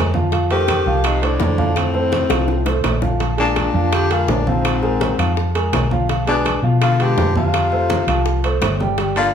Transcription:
Already playing: F2
0.14 F3 F4 F5, high bongo, high conga
0.32 F3 F4 F5, high bongo, high conga, high timbale
0.51 D#3 A3 G4 A4 C5, high conga, high timbale
0.68 high bongo, high conga, high timbale, low timbale, claves
0.86 C2 F3 F4 F5
1.04 C3 D#4, high bongo, high conga, high timbale, claves
1.22 A2 A3 D4 A4 C5, high conga, high timbale
1.40 F2, high bongo, low bongo, high conga, low timbale
1.58 F3 F4 F5, high conga
1.76 A2 C4, high bongo, high conga, high timbale, claves
1.94 A3 A4 C5, high bongo, high conga
2.12 high bongo, high conga, high timbale, low timbale
2.30 C2 F3 F4 F5, high bongo, high conga, high timbale, claves
2.48 low bongo, high conga
2.66 A3 A4 C5, low bongo, high conga, high timbale
2.84 A#1, low bongo, high conga, high timbale, low timbale, claves
3.02 F3 F4 F5, low bongo, high conga
3.20 F3 F4 F5, high bongo, high conga, high timbale
3.37 A#2 G#3 D4 G#4 A#4, high conga, high timbale
3.56 high bongo, high conga, high timbale, low timbale, claves
3.74 F2 F3 F4 F5
3.92 D3 G4, high bongo, high conga, high timbale, claves
4.10 D3 G#3 F4 G#4 A#4, high conga, high timbale
4.28 A#1 A#2 D4, high bongo, low bongo, high conga, low timbale
4.47 G#2 F3 C4 F4 F5, high conga
4.65 high bongo, high conga, high timbale, claves
4.83 G#3 G#4 A#4, high bongo, high conga
5.01 high bongo, high conga, high timbale, low timbale
5.18 F2 F3 F4 F5, high conga, high timbale, claves
5.37 high bongo, high conga
5.55 G#3 G#4 A#4, high bongo, high conga, high timbale
5.73 B1, high bongo, low bongo, high conga, high timbale, low timbale, claves
5.91 F3 F4 F5, high bongo, high conga
6.09 F3 F4 F5, high bongo, high conga, high timbale
6.27 B2 G#3 D4 G#4 B4, high conga, high timbale
6.45 high bongo, high conga, high timbale, low timbale, claves
6.63 B2 F3 F4 F5
6.82 D3 F4, high bongo, high conga, high timbale, claves
6.99 D3 G#3 F4 G4 B4, high conga, high timbale
7.17 F2, high bongo, low bongo, high conga, low timbale
7.35 C3 F3 F4 F5, high conga
7.54 high bongo, high conga, high timbale, claves
7.72 A3 A4 C5, high bongo, high conga
7.90 high bongo, high conga, high timbale, low timbale
8.07 C2 F3 F4 F5, high conga, high timbale, claves
8.26 high bongo, high conga
8.44 A3 A4 C5, high bongo, high conga, high timbale
8.61 G1, high bongo, low bongo, high conga, high timbale, low timbale, claves
8.80 G3 G4 G5, high bongo, high conga
8.98 G3 G4 G5, high bongo, high conga, high timbale
9.16 D3 A#3 F4 A#4 D5, high conga, high timbale

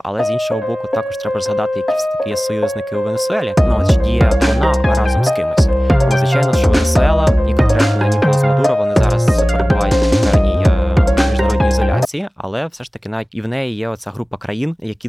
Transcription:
0.19 D#5
0.51 C#5
0.62 C5
0.93 C#5
1.25 C5
1.46 C5
1.88 D#5
2.20 C#5
2.31 C5
2.63 C#5
2.94 C5
3.15 C5
3.57 C2 D#5, kick, closed hi-hat
3.79 G2
3.89 C2 C#5, kick, closed hi-hat
4.00 C5
4.21 C2 F5, kick
4.31 C#5, closed hi-hat
4.42 G5, snare, clap, closed hi-hat
4.63 C5 A#5, cross-stick
4.74 closed hi-hat
4.84 C2 C5 G#5
4.95 closed hi-hat
5.05 G5
5.16 C3
5.26 D#5, closed hi-hat
5.57 C2 C#5, kick, closed hi-hat
5.68 C5
5.90 C3 F5, kick
6.00 C#5, closed hi-hat
6.11 G5, closed hi-hat
6.32 C5 F5
6.43 closed hi-hat
6.53 C2 C5, closed hi-hat
6.64 D#2, kick, closed hi-hat
6.74 snare, clap, closed hi-hat
6.85 closed hi-hat
6.95 C#2 D#5, kick, closed hi-hat
7.17 C2
7.27 C#2 C#5, kick, closed hi-hat
7.37 C5
7.59 G#2 D#5, kick
7.69 C#5, closed hi-hat
7.80 F5, snare, clap, closed hi-hat
8.01 C5 G#5, cross-stick
8.12 closed hi-hat
8.22 C#3 C5 G5
8.33 closed hi-hat
8.43 F5
8.64 D#5, closed hi-hat
8.96 A#2 C#5, kick, closed hi-hat
9.03 C5, closed hi-hat
9.10 closed hi-hat
9.28 A#1 D#5, kick
9.38 C#5, closed hi-hat
9.49 F5, closed hi-hat
9.60 cross-stick
9.70 A#1 C5 G5, kick
9.81 closed hi-hat
9.91 A#1 C5, snare, closed hi-hat
10.02 snare
10.12 A#2, snare, closed hi-hat
10.23 A#1, snare, closed hi-hat
10.33 C2 D#5, kick, closed hi-hat
10.55 G2
10.65 C2 C#5, kick, closed hi-hat
10.76 C5
10.97 C2 F5, kick
11.07 C#5, closed hi-hat
11.18 G5, snare, clap, closed hi-hat
11.39 C5 A#5, cross-stick
11.50 closed hi-hat
11.60 C2 C5 G#5
11.71 closed hi-hat
11.81 G5
11.92 C3

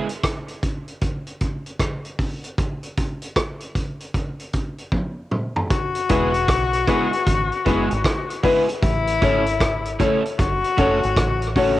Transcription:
0.09 closed hi-hat
0.24 kick, cross-stick, closed hi-hat
0.48 closed hi-hat
0.63 kick, closed hi-hat
0.88 closed hi-hat
1.01 kick, closed hi-hat
1.27 closed hi-hat
1.41 kick, closed hi-hat
1.66 closed hi-hat
1.80 kick, cross-stick, closed hi-hat
2.05 closed hi-hat
2.19 kick, open hi-hat
2.44 closed hi-hat
2.58 kick, closed hi-hat
2.83 closed hi-hat
2.97 kick, closed hi-hat
3.22 closed hi-hat
3.36 kick, cross-stick, closed hi-hat
3.60 closed hi-hat
3.75 kick, closed hi-hat
4.00 closed hi-hat
4.14 kick, closed hi-hat
4.40 closed hi-hat
4.53 kick, closed hi-hat
4.78 closed hi-hat
4.92 kick, high tom
5.31 mid tom
5.56 floor tom
5.70 F#4, kick, closed hi-hat
5.95 closed hi-hat
6.09 E1 G#3 B3 E4 G#4 B4, kick, closed hi-hat
6.34 closed hi-hat
6.48 B1, kick, cross-stick, closed hi-hat
6.73 closed hi-hat
6.87 G#3 B3 E4 G#4 B4, kick, cross-stick, closed hi-hat
7.13 G#4 B4, closed hi-hat
7.26 G#1, kick, closed hi-hat
7.52 closed hi-hat
7.65 F#1 G#3 B3 E4 G#4 B4, kick, closed hi-hat
7.90 G#1, muted clean electric guitar stroke, closed hi-hat
8.04 kick, cross-stick, closed hi-hat
8.30 closed hi-hat
8.43 G#3 B3 E4 G#4 B4, kick, open hi-hat
8.69 muted clean electric guitar stroke, closed hi-hat
8.82 A1 E4, kick, closed hi-hat
9.07 closed hi-hat
9.22 G#1 A3 C#4 E4 A4 C#5, kick, closed hi-hat
9.46 closed hi-hat
9.61 kick, cross-stick, closed hi-hat
9.86 closed hi-hat
9.99 A3 C#4 E4 A4 C#5, kick, closed hi-hat
10.25 A4 C#5, closed hi-hat
10.39 F#1 F#4, kick, closed hi-hat
10.64 closed hi-hat
10.77 F#1 A3 C#4 F#4 A4 C#5, kick, closed hi-hat
11.03 G#1, closed hi-hat
11.17 A1, kick, cross-stick, closed hi-hat
11.42 closed hi-hat
11.56 A3 C#4 F#4 A4 C#5, kick, open hi-hat

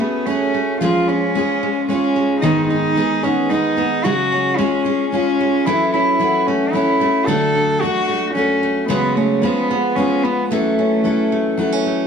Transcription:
Already playing: A3 C#4 F#4 G#4
0.00 A3 B3
0.26 A3 C#4 F#4
0.30 G#4
0.54 A3
0.81 F3 G#3 C#4 F4 G#4
1.08 C#4
1.35 G#3 C#4 F4 G#4
1.63 G#3
1.88 G#3 C#4 F4
1.93 G#4
2.16 G#3
2.40 G#2 D#3 G#3 B3 D#4
2.45 G#4
2.68 D#4
2.96 G#3 B3 D#4 G#4
3.23 G#3 B3 C#4 D#4 G#4
3.49 G#3 B3 D#4
3.54 G#4
3.77 G#3 B3 D#4 G#4
4.04 C#3 F#3 G#3 C#4 F#4 G#4
4.32 C#4
4.57 G#3 C#4 F4 G#4
4.85 G#3 C#4 F4 G#4
5.11 G#3 C#4 F4
5.15 G#4
5.41 G#3
5.66 E3 F#3 C#4 E4 A4
5.92 C#4 E4
6.19 F#3 C#4 E4 F#4 A4
6.46 A3 C#4
6.73 F#3 C#4 E4 A4
7.00 A3 C#4 E4 A4
7.26 D3 F#3 A3 D4 F#4 A4
7.55 D4
7.81 F#3 D4 F#4
7.86 A4
8.09 A3
8.34 F#3 C#4 F#4
8.38 A4
8.63 A3
8.88 C#3 F#3 G#3 B3 F#4 G#4
9.15 A3 C#4
9.42 F3 G#3 B3 F4 G#4
9.71 B3
9.96 G#3 B3 C#4 F4 G#4
10.23 B3
10.50 E3 F#3 A3 C#4 E4 A4
10.79 C#4
11.04 F#3 C#4 E4 A4
11.32 A3
11.58 F#3 B3 C#4 E4 A4
11.72 C#4
11.86 A3

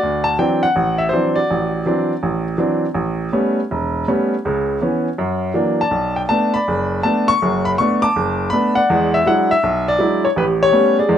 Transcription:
Already playing: F#4 D5
0.03 D2
0.24 A5
0.39 E3 F#3 C4 D4 G5
0.63 F#5
0.76 A1
0.98 E5
1.09 E3 F#3 C5
1.13 C4 D4
1.35 F#4 D5
1.50 A1
1.86 E3 F#3 C4 D4
2.23 A1
2.58 E3 F#3 C4 D4
2.94 A1
3.32 G3 A3 B3 C#4
3.71 E1
4.08 G3 A3 B3 C#4
4.45 C#2 C#3
4.81 E3 B3 C#4
5.18 F#2
5.54 E3 F#3 A#3 D4
5.81 D5 A5
5.91 B1
6.16 G5
6.29 A3 B3 D4 A5
6.54 D5 B5
6.68 F#1
7.03 A3 B3 D4 A5
7.28 C#6
7.42 F#1 F#2
7.65 B5
7.78 A3 B3 D4 C#6
8.02 A5 D6
8.16 F#1
8.50 A3 B3 D4 B5
8.75 D5 F#5
8.90 E2 G#3
9.14 E5
9.26 F#3 G#3 D4 E4 F#5
9.51 E5
9.63 B1
9.88 D5
9.99 F#3 G#3 D4 E4
10.25 C#5
10.36 A1 G4 B4
10.63 C#5
10.72 G3 A3 B3 C#4
10.99 G#4 D5
11.09 E2 G#3

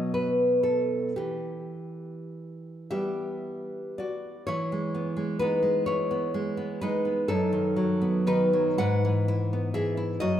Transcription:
Already playing: B2 F#3 B3 D#5
0.14 B4
0.63 A4
1.16 E3 G4
2.91 G3 B3 G4 E5
3.98 F#4 D5
4.47 E3 E4 C#5
4.72 G#3
4.95 B3
5.16 G#3
5.39 B3 D#4 B4
5.62 G#3
5.86 E4 C#5
6.11 B3
6.34 G#3
6.57 B3
6.81 G#3 D#4 B4
7.05 B3
7.28 F#2 D#4 A4
7.52 D#3
7.76 F#3
8.02 B3
8.27 D#3 D#4 B4
8.53 F#3
8.78 G#2 B4 F#5
9.05 E3
9.28 E4
9.53 B3
9.74 E3 G#4 E5
9.97 E4
10.20 F#2 F#4 D#5

